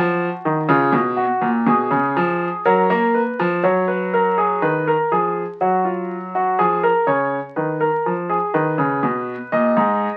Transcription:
0, 0, Header, 1, 2, 480
1, 0, Start_track
1, 0, Tempo, 978793
1, 339, Time_signature, 4, 2, 24, 8
1, 4985, End_track
2, 0, Start_track
2, 0, Title_t, "Grand piano"
2, 0, Program_c, 0, 0
2, 0, Note_on_c, 0, 53, 101
2, 0, Note_on_c, 0, 66, 74
2, 134, Note_off_c, 0, 53, 0
2, 222, Note_on_c, 0, 51, 80
2, 322, Note_off_c, 0, 66, 0
2, 336, Note_off_c, 0, 51, 0
2, 337, Note_on_c, 0, 49, 106
2, 339, Note_on_c, 0, 65, 90
2, 453, Note_off_c, 0, 49, 0
2, 454, Note_on_c, 0, 47, 98
2, 487, Note_off_c, 0, 65, 0
2, 572, Note_on_c, 0, 66, 76
2, 603, Note_off_c, 0, 47, 0
2, 694, Note_on_c, 0, 46, 86
2, 723, Note_off_c, 0, 66, 0
2, 812, Note_off_c, 0, 46, 0
2, 816, Note_on_c, 0, 47, 90
2, 817, Note_on_c, 0, 68, 76
2, 934, Note_off_c, 0, 47, 0
2, 935, Note_on_c, 0, 49, 87
2, 1054, Note_off_c, 0, 49, 0
2, 1062, Note_on_c, 0, 53, 98
2, 1211, Note_off_c, 0, 53, 0
2, 1286, Note_off_c, 0, 68, 0
2, 1302, Note_on_c, 0, 54, 95
2, 1302, Note_on_c, 0, 70, 84
2, 1419, Note_off_c, 0, 54, 0
2, 1423, Note_on_c, 0, 58, 99
2, 1451, Note_off_c, 0, 70, 0
2, 1542, Note_on_c, 0, 71, 68
2, 1572, Note_off_c, 0, 58, 0
2, 1665, Note_on_c, 0, 53, 92
2, 1692, Note_off_c, 0, 71, 0
2, 1781, Note_off_c, 0, 53, 0
2, 1783, Note_on_c, 0, 54, 85
2, 1783, Note_on_c, 0, 73, 70
2, 1901, Note_off_c, 0, 73, 0
2, 1902, Note_on_c, 0, 71, 72
2, 2021, Note_off_c, 0, 71, 0
2, 2028, Note_on_c, 0, 70, 73
2, 2145, Note_off_c, 0, 70, 0
2, 2147, Note_on_c, 0, 68, 67
2, 2254, Note_off_c, 0, 54, 0
2, 2265, Note_off_c, 0, 68, 0
2, 2266, Note_on_c, 0, 51, 70
2, 2267, Note_on_c, 0, 71, 85
2, 2386, Note_off_c, 0, 71, 0
2, 2390, Note_on_c, 0, 70, 73
2, 2417, Note_off_c, 0, 51, 0
2, 2508, Note_off_c, 0, 70, 0
2, 2509, Note_on_c, 0, 53, 64
2, 2510, Note_on_c, 0, 68, 66
2, 2659, Note_off_c, 0, 53, 0
2, 2660, Note_off_c, 0, 68, 0
2, 2750, Note_on_c, 0, 54, 70
2, 2751, Note_on_c, 0, 66, 71
2, 2868, Note_off_c, 0, 66, 0
2, 2868, Note_on_c, 0, 65, 57
2, 3018, Note_off_c, 0, 65, 0
2, 3114, Note_on_c, 0, 66, 75
2, 3216, Note_off_c, 0, 54, 0
2, 3229, Note_off_c, 0, 66, 0
2, 3231, Note_on_c, 0, 68, 81
2, 3232, Note_on_c, 0, 53, 73
2, 3347, Note_off_c, 0, 68, 0
2, 3351, Note_on_c, 0, 70, 78
2, 3379, Note_off_c, 0, 53, 0
2, 3467, Note_off_c, 0, 70, 0
2, 3467, Note_on_c, 0, 49, 65
2, 3467, Note_on_c, 0, 73, 75
2, 3616, Note_off_c, 0, 49, 0
2, 3616, Note_off_c, 0, 73, 0
2, 3709, Note_on_c, 0, 71, 64
2, 3711, Note_on_c, 0, 51, 65
2, 3825, Note_off_c, 0, 71, 0
2, 3828, Note_on_c, 0, 70, 68
2, 3859, Note_off_c, 0, 51, 0
2, 3953, Note_on_c, 0, 53, 68
2, 3977, Note_off_c, 0, 70, 0
2, 4068, Note_on_c, 0, 68, 65
2, 4101, Note_off_c, 0, 53, 0
2, 4185, Note_off_c, 0, 68, 0
2, 4188, Note_on_c, 0, 51, 83
2, 4188, Note_on_c, 0, 71, 73
2, 4305, Note_off_c, 0, 51, 0
2, 4306, Note_on_c, 0, 49, 78
2, 4424, Note_off_c, 0, 49, 0
2, 4429, Note_on_c, 0, 47, 82
2, 4577, Note_off_c, 0, 47, 0
2, 4653, Note_off_c, 0, 71, 0
2, 4669, Note_on_c, 0, 75, 72
2, 4671, Note_on_c, 0, 46, 79
2, 4784, Note_off_c, 0, 46, 0
2, 4790, Note_on_c, 0, 44, 80
2, 4936, Note_off_c, 0, 44, 0
2, 4985, Note_off_c, 0, 75, 0
2, 4985, End_track
0, 0, End_of_file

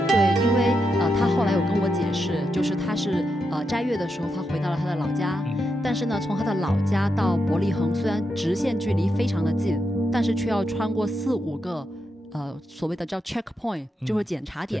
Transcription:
0, 0, Header, 1, 3, 480
1, 0, Start_track
1, 0, Key_signature, -2, "minor"
1, 0, Tempo, 545951
1, 101, Time_signature, 4, 2, 24, 8
1, 11576, End_track
2, 0, Start_track
2, 0, Title_t, "Resonator guitar played with a steel bar"
2, 0, Program_c, 0, 25
2, 0, Note_on_c, 0, 64, 99
2, 78, Note_on_c, 0, 67, 118
2, 109, Note_off_c, 0, 64, 0
2, 311, Note_off_c, 0, 67, 0
2, 312, Note_on_c, 0, 70, 97
2, 1009, Note_off_c, 0, 70, 0
2, 11576, End_track
3, 0, Start_track
3, 0, Title_t, "Nylon-string guitar"
3, 0, Program_c, 1, 24
3, 0, Note_on_c, 1, 49, 93
3, 0, Note_on_c, 1, 52, 75
3, 0, Note_on_c, 1, 57, 66
3, 0, Note_on_c, 1, 61, 63
3, 0, Note_on_c, 1, 67, 77
3, 101, Note_off_c, 1, 49, 0
3, 112, Note_on_c, 1, 43, 82
3, 142, Note_off_c, 1, 52, 0
3, 148, Note_off_c, 1, 57, 0
3, 154, Note_off_c, 1, 61, 0
3, 351, Note_on_c, 1, 58, 65
3, 578, Note_on_c, 1, 62, 69
3, 816, Note_off_c, 1, 67, 0
3, 820, Note_on_c, 1, 67, 74
3, 1062, Note_on_c, 1, 53, 73
3, 1293, Note_off_c, 1, 62, 0
3, 1296, Note_on_c, 1, 62, 69
3, 1529, Note_off_c, 1, 67, 0
3, 1539, Note_on_c, 1, 67, 72
3, 1772, Note_off_c, 1, 62, 0
3, 1776, Note_on_c, 1, 62, 66
3, 2009, Note_on_c, 1, 50, 62
3, 2021, Note_off_c, 1, 43, 0
3, 2065, Note_off_c, 1, 67, 0
3, 2069, Note_off_c, 1, 58, 0
3, 2251, Note_off_c, 1, 62, 0
3, 2255, Note_on_c, 1, 62, 53
3, 2498, Note_on_c, 1, 60, 56
3, 2744, Note_off_c, 1, 62, 0
3, 2748, Note_on_c, 1, 62, 64
3, 2976, Note_off_c, 1, 60, 0
3, 2994, Note_on_c, 1, 60, 53
3, 3238, Note_off_c, 1, 62, 0
3, 3241, Note_on_c, 1, 62, 57
3, 3471, Note_on_c, 1, 69, 55
3, 3711, Note_off_c, 1, 62, 0
3, 3715, Note_on_c, 1, 62, 59
3, 3945, Note_off_c, 1, 50, 0
3, 3948, Note_on_c, 1, 50, 66
3, 4139, Note_off_c, 1, 53, 0
3, 4189, Note_off_c, 1, 62, 0
3, 4193, Note_on_c, 1, 62, 46
3, 4422, Note_off_c, 1, 60, 0
3, 4432, Note_on_c, 1, 60, 63
3, 4665, Note_off_c, 1, 62, 0
3, 4668, Note_on_c, 1, 62, 58
3, 4901, Note_off_c, 1, 60, 0
3, 4911, Note_on_c, 1, 60, 57
3, 5153, Note_off_c, 1, 62, 0
3, 5157, Note_on_c, 1, 62, 49
3, 5376, Note_off_c, 1, 69, 0
3, 5387, Note_on_c, 1, 69, 55
3, 5616, Note_off_c, 1, 62, 0
3, 5620, Note_on_c, 1, 62, 55
3, 5866, Note_on_c, 1, 43, 72
3, 5909, Note_off_c, 1, 69, 0
3, 5912, Note_off_c, 1, 60, 0
3, 6087, Note_off_c, 1, 62, 0
3, 6091, Note_on_c, 1, 62, 48
3, 6333, Note_on_c, 1, 58, 59
3, 6573, Note_off_c, 1, 62, 0
3, 6577, Note_on_c, 1, 62, 60
3, 6817, Note_off_c, 1, 58, 0
3, 6821, Note_on_c, 1, 58, 48
3, 7026, Note_off_c, 1, 50, 0
3, 7064, Note_off_c, 1, 62, 0
3, 7067, Note_on_c, 1, 62, 50
3, 7296, Note_on_c, 1, 70, 57
3, 7550, Note_off_c, 1, 62, 0
3, 7554, Note_on_c, 1, 62, 55
3, 7799, Note_off_c, 1, 43, 0
3, 7803, Note_on_c, 1, 43, 65
3, 8028, Note_off_c, 1, 62, 0
3, 8031, Note_on_c, 1, 62, 52
3, 8273, Note_off_c, 1, 58, 0
3, 8276, Note_on_c, 1, 58, 55
3, 8505, Note_off_c, 1, 62, 0
3, 8509, Note_on_c, 1, 62, 54
3, 8744, Note_off_c, 1, 58, 0
3, 8747, Note_on_c, 1, 58, 49
3, 8977, Note_off_c, 1, 62, 0
3, 8980, Note_on_c, 1, 62, 49
3, 9215, Note_off_c, 1, 70, 0
3, 9219, Note_on_c, 1, 70, 54
3, 9449, Note_off_c, 1, 62, 0
3, 9453, Note_on_c, 1, 62, 48
3, 10185, Note_off_c, 1, 62, 0
3, 10188, Note_off_c, 1, 70, 0
3, 10193, Note_off_c, 1, 43, 0
3, 10193, Note_off_c, 1, 58, 0
3, 11576, End_track
0, 0, End_of_file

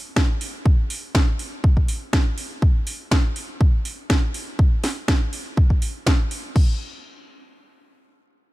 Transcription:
0, 0, Header, 1, 2, 480
1, 0, Start_track
1, 0, Tempo, 491803
1, 639, Time_signature, 4, 2, 24, 8
1, 8318, End_track
2, 0, Start_track
2, 0, Title_t, "Drums"
2, 160, Note_on_c, 9, 36, 109
2, 161, Note_on_c, 9, 38, 107
2, 257, Note_off_c, 9, 36, 0
2, 259, Note_off_c, 9, 38, 0
2, 400, Note_on_c, 9, 46, 85
2, 497, Note_off_c, 9, 46, 0
2, 640, Note_on_c, 9, 36, 106
2, 737, Note_off_c, 9, 36, 0
2, 880, Note_on_c, 9, 46, 104
2, 977, Note_off_c, 9, 46, 0
2, 1119, Note_on_c, 9, 36, 104
2, 1121, Note_on_c, 9, 38, 104
2, 1217, Note_off_c, 9, 36, 0
2, 1219, Note_off_c, 9, 38, 0
2, 1359, Note_on_c, 9, 46, 82
2, 1457, Note_off_c, 9, 46, 0
2, 1599, Note_on_c, 9, 36, 102
2, 1697, Note_off_c, 9, 36, 0
2, 1725, Note_on_c, 9, 36, 51
2, 1823, Note_off_c, 9, 36, 0
2, 1839, Note_on_c, 9, 46, 89
2, 1937, Note_off_c, 9, 46, 0
2, 2079, Note_on_c, 9, 36, 109
2, 2081, Note_on_c, 9, 38, 102
2, 2177, Note_off_c, 9, 36, 0
2, 2179, Note_off_c, 9, 38, 0
2, 2319, Note_on_c, 9, 46, 83
2, 2417, Note_off_c, 9, 46, 0
2, 2559, Note_on_c, 9, 36, 104
2, 2657, Note_off_c, 9, 36, 0
2, 2799, Note_on_c, 9, 46, 101
2, 2896, Note_off_c, 9, 46, 0
2, 3039, Note_on_c, 9, 36, 99
2, 3041, Note_on_c, 9, 38, 108
2, 3137, Note_off_c, 9, 36, 0
2, 3139, Note_off_c, 9, 38, 0
2, 3279, Note_on_c, 9, 46, 82
2, 3376, Note_off_c, 9, 46, 0
2, 3520, Note_on_c, 9, 36, 103
2, 3617, Note_off_c, 9, 36, 0
2, 3759, Note_on_c, 9, 46, 90
2, 3857, Note_off_c, 9, 46, 0
2, 3999, Note_on_c, 9, 36, 104
2, 4001, Note_on_c, 9, 38, 109
2, 4097, Note_off_c, 9, 36, 0
2, 4098, Note_off_c, 9, 38, 0
2, 4239, Note_on_c, 9, 46, 77
2, 4337, Note_off_c, 9, 46, 0
2, 4480, Note_on_c, 9, 36, 104
2, 4577, Note_off_c, 9, 36, 0
2, 4719, Note_on_c, 9, 46, 97
2, 4721, Note_on_c, 9, 38, 58
2, 4817, Note_off_c, 9, 46, 0
2, 4819, Note_off_c, 9, 38, 0
2, 4960, Note_on_c, 9, 36, 103
2, 4961, Note_on_c, 9, 38, 109
2, 5057, Note_off_c, 9, 36, 0
2, 5059, Note_off_c, 9, 38, 0
2, 5200, Note_on_c, 9, 46, 81
2, 5298, Note_off_c, 9, 46, 0
2, 5440, Note_on_c, 9, 36, 107
2, 5537, Note_off_c, 9, 36, 0
2, 5566, Note_on_c, 9, 36, 54
2, 5663, Note_off_c, 9, 36, 0
2, 5680, Note_on_c, 9, 46, 93
2, 5777, Note_off_c, 9, 46, 0
2, 5919, Note_on_c, 9, 36, 102
2, 5922, Note_on_c, 9, 38, 113
2, 6017, Note_off_c, 9, 36, 0
2, 6019, Note_off_c, 9, 38, 0
2, 6159, Note_on_c, 9, 46, 77
2, 6257, Note_off_c, 9, 46, 0
2, 6399, Note_on_c, 9, 36, 102
2, 6399, Note_on_c, 9, 49, 77
2, 6497, Note_off_c, 9, 36, 0
2, 6497, Note_off_c, 9, 49, 0
2, 8318, End_track
0, 0, End_of_file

